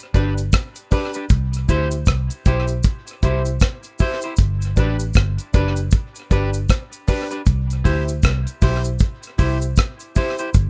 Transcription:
0.00 cabasa
0.14 G1 D4 G4 B4, kick, closed hi-hat, cabasa
0.38 closed hi-hat, cabasa
0.52 kick, cross-stick, closed hi-hat, cabasa
0.75 closed hi-hat, cabasa
0.91 D4 G4 B4, kick, open hi-hat, cabasa
1.14 D4 G4 B4, closed hi-hat, cabasa
1.29 C2, kick, closed hi-hat, cabasa
1.53 closed hi-hat, cabasa
1.68 D2 E4 G4 C5, kick, closed hi-hat, cabasa
1.91 closed hi-hat, cabasa
2.06 C2, kick, cross-stick, closed hi-hat, cabasa
2.30 closed hi-hat, cabasa
2.45 B1 E4 G4 C5, kick, closed hi-hat, cabasa
2.68 closed hi-hat, cabasa
2.83 kick, closed hi-hat, cabasa
3.07 closed hi-hat, cabasa
3.22 C2 E4 G4 C5, kick, closed hi-hat, cabasa
3.45 closed hi-hat, cabasa
3.60 kick, cross-stick, closed hi-hat, cabasa
3.83 closed hi-hat, cabasa
3.99 E4 G4 C5, kick, open hi-hat, cabasa
4.22 E4 G4 C5, closed hi-hat, cabasa
4.36 G1, kick, closed hi-hat, cabasa
4.62 closed hi-hat, cabasa
4.76 A1 D4 G4 B4, kick, closed hi-hat, cabasa
4.99 closed hi-hat, cabasa
5.14 G1, kick, cross-stick, closed hi-hat, cabasa
5.38 closed hi-hat, cabasa
5.53 F#1 D4 G4 B4, kick, closed hi-hat, cabasa
5.76 closed hi-hat, cabasa
5.91 kick, closed hi-hat, cabasa
6.15 closed hi-hat, cabasa
6.30 G1 D4 G4 B4, kick, closed hi-hat, cabasa
6.54 closed hi-hat, cabasa
6.69 kick, cross-stick, closed hi-hat, cabasa
6.92 closed hi-hat, cabasa
7.07 D4 G4 B4, kick, open hi-hat, cabasa
7.31 D4 G4 B4, closed hi-hat, cabasa
7.46 C2, kick, closed hi-hat, cabasa
7.70 closed hi-hat, cabasa
7.84 D2 E4 G4 C5, kick, open hi-hat, cabasa
8.08 closed hi-hat, cabasa
8.23 C2, kick, cross-stick, closed hi-hat, cabasa
8.47 closed hi-hat, cabasa
8.61 B1 E4 G4 C5, kick, open hi-hat, cabasa
8.84 closed hi-hat, cabasa
8.99 kick, closed hi-hat, cabasa
9.23 closed hi-hat, cabasa
9.38 C2 E4 G4 C5, kick, open hi-hat, cabasa
9.61 closed hi-hat, cabasa
9.76 kick, cross-stick, closed hi-hat, cabasa
10.00 closed hi-hat, cabasa
10.15 E4 G4 C5, kick, open hi-hat, cabasa
10.38 E4 G4 C5, closed hi-hat, cabasa
10.54 G1, kick, closed hi-hat, cabasa

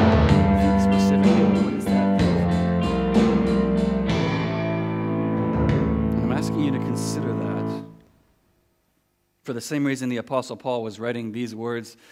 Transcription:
Already playing: A2 E3 A3 C4 E4
0.12 floor tom
0.27 G2, kick, closed hi-hat
0.59 B3, closed hi-hat
0.92 G4, closed hi-hat
1.23 D4, snare, closed hi-hat
1.54 G3, closed hi-hat
1.86 G2 B3, closed hi-hat
2.16 F2, kick, closed hi-hat
2.49 A3, closed hi-hat
2.82 C2 F4, closed hi-hat
3.12 C4, snare, closed hi-hat
3.45 F3, closed hi-hat
3.76 A3, closed hi-hat
4.06 A1 A2 E3 A3 C4 E4, kick, crash
5.37 mid tom
5.53 floor tom
5.69 kick

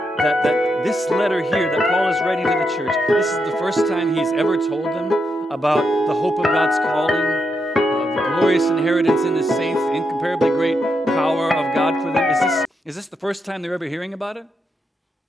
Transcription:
Already playing: E4 F#4 A4 C#5 E5 G#5
0.19 B4 F#5
0.44 E4 F#4 A4 B4
0.86 E4 F#4 B4
1.10 E4 F#4 A4 B4
1.53 E4 F#4 B4 C#5 E5
1.76 E4 F#4 A4 B4 F#5
2.19 E4 F#4 B4
2.44 E4 F#4 A4 B4 E5
2.88 B4 D#5
3.08 E4 G#4 B4
3.12 B4 E5
3.53 E4 B4
3.76 E4 G#4 B4
4.17 E4 B4
4.42 E4 G#4 B4
4.84 E4 B4
5.10 E4 G#4 B4
5.75 D#4 F#4 G#4 B4
6.42 D#4 F#4 G#4 B4 D#5 F#5
6.84 D#4 F#4 B4
7.08 D#4 F#4 G#4 B4 D#5
7.75 D#4 F#4 G#4 B4 C#5
8.16 D#4 F#4 B4
8.20 G#4
8.41 C#4 E4 G#4 B4
9.07 C#4 E4 F#4 G#4 B4
9.49 C#4 E4 G#4 B4
9.74 C#4 E4 G#4 B4
10.41 C#4 E4 G#4 B4
10.82 C#4 E4 B4
11.07 C#4 F#4 B4 C#5
11.51 E5 G#5
11.75 C#4 F#4 B4 C#5
12.14 C#4 F#4 C#5 D#5 F#5
12.40 C#4 F#4 B4 C#5 D#5

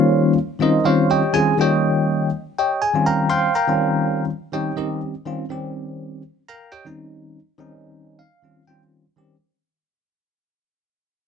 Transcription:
Already playing: D#3 G3 A#3 C#4 F4 C5 C#5 F5
0.59 D#3 G3 C4 C#4 D#4 F4 A#4 C5 D#5
0.84 D#3 G3 C4 C#4 F4 C5 C#5 F5
1.10 G4 C#5 D#5 G5
1.33 D#3 G3 C4 C#4 F4 G#4 G#5
1.58 D#3 G3 A#3 C#4 F4 D#5 G5
1.62 G4 C#5
2.58 G4 C#5 D#5 G5
2.82 G#4 G#5
2.94 D#3 G3 C4 C#4 F4
3.06 A#4 F5 G5 A#5
3.30 C5 F5 G5 C6
3.55 A#4 F5 G5 A#5
3.67 D#3 G3 C4 C#4 F4
4.52 D#3 G3 C4 C#4 D#4 G4 C#5 D#5 G5
4.76 D#3 G3 C4 C#4 D#4 G4 A#4 C5 D#5
5.25 D#3 G3 C4 C#4 F4
5.49 D#3 G3 C4 C#4 G4
6.48 A#4 F5 G5 A#5
6.72 G4 C#5 D#5 G5
6.85 D#3 G3 C4 C#4 D#4
7.58 D#3 G3 C4 C#4 D#4
8.19 F5
8.43 D#3 G3 C4 C#4 F4
8.67 D#3 G3 C4 C#4 F4 G5
9.16 D#3 G3 C4 C#4 G4

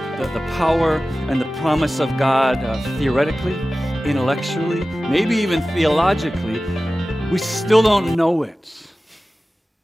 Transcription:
Already playing: G2 D3 G3 E4 F4 A4
0.00 A3 G4, cajon slap
0.13 D5
0.20 F1 F4 B4, cajon bass
0.24 F2 F3 A3 C4
0.46 C4 A4, cajon slap
0.67 F1 D5, cajon slap
0.79 C2 B4
0.90 F3 A3, cajon slap
1.00 F1 A4
1.10 C2 C4 G4, cajon slap
1.33 C3 G4 C5, cajon slap
1.45 G4
1.56 A3, cajon slap
1.68 A4
1.77 C2 C3 G3 A3 D#4 A4 C5
1.88 C3
2.00 G3 G4
2.09 C3
2.21 A3 C5
2.32 A4
2.43 G3
2.54 C2 F5
2.64 C4 D5
2.74 D#4
2.85 C3 G3 C5
2.96 A1 A4
3.08 A3
3.18 D5
3.29 C2 C3 C5
3.40 D#2
3.50 G3 A4
3.62 C2
3.72 A3 D5
3.83 C5
3.95 G3
4.05 G2 A4
4.16 C3 G4
4.38 D3 C5
4.48 G4
4.60 D#3
4.70 A4
4.82 F2 C5
4.93 F3
5.03 F3 G4
5.14 F3
5.25 A3 C5
5.35 A4
5.48 F3
5.57 F2 F5
5.68 C4 D5
5.80 D4
5.90 F3 C5
6.01 D2 A4
6.13 A3
6.22 D5
6.33 F2 C5
6.45 A2
6.54 F3 A4
6.68 F2
6.76 A3 D5
6.87 A#4
6.99 F3
7.09 C2 A4
7.20 G2 G4
7.42 A2 C5
7.53 G4
7.64 A#2
7.75 A4
7.85 C2 C3 C5, cajon bass
7.97 C3
8.07 G3 G4, cajon bass, cajon slap

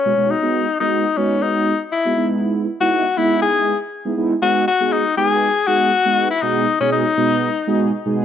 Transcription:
Already playing: C#4
0.05 B2 G#3 B3 D#4 F#4
0.17 B2 G#3 B3 D#4 F#4
0.30 D#4
0.42 G#3 B3 D#4 F#4
0.80 G#3 B3 D#4 F#4
1.17 G#3 B3 C#4 D#4 F#4
1.42 D#4
1.92 E4
2.05 G#3 B3 D#4 F#4
2.17 G#3 B3 D#4 E4
2.80 G#3 B3 D#4 E4 F#4
3.17 G#3 B3 D#4 E4
3.42 G#4
4.05 G#3 B3 D#4 E4
4.17 G#3 B3 D#4 E4
4.42 G#3 B3 D#4 F#4 G#4
4.67 F#4
4.80 G#3 B3 D#4 F#4 G#4
4.92 D#4
5.17 G#3 B3 D#4 F#4 G#4 B4
5.67 G#3 B3 D#4 F#4 G#4
6.05 G#3 B3 D#4 F#4 G#4
6.30 E4
6.42 B2 G#3 B3 D#4 F#4 G#4
6.80 B2 G#3 B3 C#4 D#4 F#4 G#4
6.92 D#4
7.17 B2 G#3 B3 D#4 F#4 B4
7.67 B2 G#3 B3 D#4 F#4 G#4
8.05 B2 G#3 B3 D#4 F#4 G#4

